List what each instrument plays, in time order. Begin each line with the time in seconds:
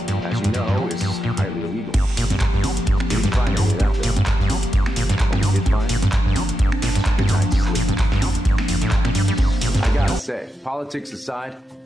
Already playing: ambient pad F3 A#3 G4, analog synth pad F4 A#4 D5 G5
0.08 acid bass G2, closed hi-hat, ride
0.21 snare
0.31 acid bass A#2, ride
0.44 acid bass G2, closed hi-hat
0.54 acid bass G2, closed hi-hat, ride
0.67 acid bass G2, snare
0.77 acid bass G3, ride
0.91 closed hi-hat
1.01 acid bass G2, closed hi-hat, ride
1.23 acid bass A#2, ride
1.37 acid bass G2, closed hi-hat
1.94 acid bass G2, ambient pad F3 A#3 G4, kick, closed hi-hat, ride, crash, high conga
2.07 snare
2.17 analog synth bass G1, acid bass A#2, open hi-hat, ride
2.30 acid bass G2, snare, closed hi-hat, mid tom, high conga
2.40 acid bass G2, kick, snare, clap, closed hi-hat, ride
2.54 acid bass G2, kick
2.64 analog synth bass G1, acid bass G3, open hi-hat, ride, high conga
2.77 closed hi-hat
2.87 acid bass G2, kick, closed hi-hat, ride
3.00 finger snap, high conga
3.10 analog synth bass G1, acid bass A#2, snare, open hi-hat, ride
3.23 acid bass G2, snare, closed hi-hat
3.33 acid bass G2, kick, snare, clap, closed hi-hat, ride
3.47 acid bass G2, finger snap, mid tom, high conga
3.57 analog synth bass G2, acid bass G3, open hi-hat, ride
3.70 closed hi-hat
3.80 acid bass G2, kick, closed hi-hat, ride, high conga
3.93 snare
4.03 analog synth bass G1, acid bass A#2, open hi-hat, ride
4.16 acid bass G2, closed hi-hat, mid tom, high conga
4.26 acid bass G2, kick, snare, clap, closed hi-hat, ride
4.40 acid bass G2, kick, snare
4.50 analog synth bass G1, acid bass G3, open hi-hat, ride, high conga
4.63 closed hi-hat
4.73 acid bass G2, kick, closed hi-hat, ride
4.86 finger snap, snare, high conga
4.96 analog synth bass G1, acid bass A#2, open hi-hat, ride
5.09 acid bass G2, snare, closed hi-hat
5.19 acid bass G2, kick, snare, clap, closed hi-hat, ride
5.33 acid bass G2, finger snap, snare, high conga
5.43 analog synth bass G2, acid bass G3, open hi-hat, ride
5.56 closed hi-hat
5.66 acid bass G2, ambient pad D4, kick, closed hi-hat, ride, high conga
5.79 snare
5.89 analog synth bass G1, acid bass A#2, open hi-hat, ride
6.02 acid bass G2, snare, closed hi-hat, mid tom, high conga
6.12 acid bass G2, kick, snare, clap, closed hi-hat, ride
6.26 acid bass G2, kick
6.36 analog synth bass G1, acid bass G3, open hi-hat, ride, high conga
6.49 closed hi-hat
6.59 acid bass G2, kick, closed hi-hat, ride
6.72 finger snap, high conga
6.82 analog synth bass G1, acid bass A#2, snare, open hi-hat, ride
6.95 acid bass G2, snare, closed hi-hat, ride
7.05 acid bass G2, kick, snare, clap, closed hi-hat, ride
7.19 acid bass G2, finger snap, mid tom, high conga
7.28 analog synth bass G2, acid bass G3, open hi-hat, ride
7.42 closed hi-hat
7.52 acid bass G2, kick, closed hi-hat, ride, high conga
7.65 snare, clap
7.75 analog synth bass G1, acid bass A#2, open hi-hat, ride
7.89 acid bass G2, closed hi-hat, mid tom, high conga
7.99 acid bass G2, kick, snare, clap, closed hi-hat, ride
8.12 acid bass G2, kick, snare
8.22 analog synth bass G1, acid bass G3, mid tom, open hi-hat, ride, high conga
8.35 closed hi-hat
8.45 acid bass G2, kick, closed hi-hat, ride
8.58 finger snap, snare, high conga
8.68 analog synth bass G1, acid bass F2, open hi-hat, ride
8.82 acid bass A2, snare, closed hi-hat
8.91 acid bass G2, kick, snare, clap, closed hi-hat, ride
9.05 acid bass A#2, finger snap, snare, high conga
9.15 analog synth bass G2, acid bass G3, open hi-hat, ride
9.28 acid bass G3, closed hi-hat
9.37 acid bass G2, ambient pad G4, kick, closed hi-hat, ride, high conga
9.51 snare
9.61 analog synth bass G1, acid bass A#2, open hi-hat, ride
9.74 acid bass G2, snare, closed hi-hat, mid tom, high conga
9.84 acid bass G2, kick, snare, clap, closed hi-hat, ride
9.98 acid bass G2, kick
10.08 analog synth bass G1, acid bass G3, open hi-hat, ride, high conga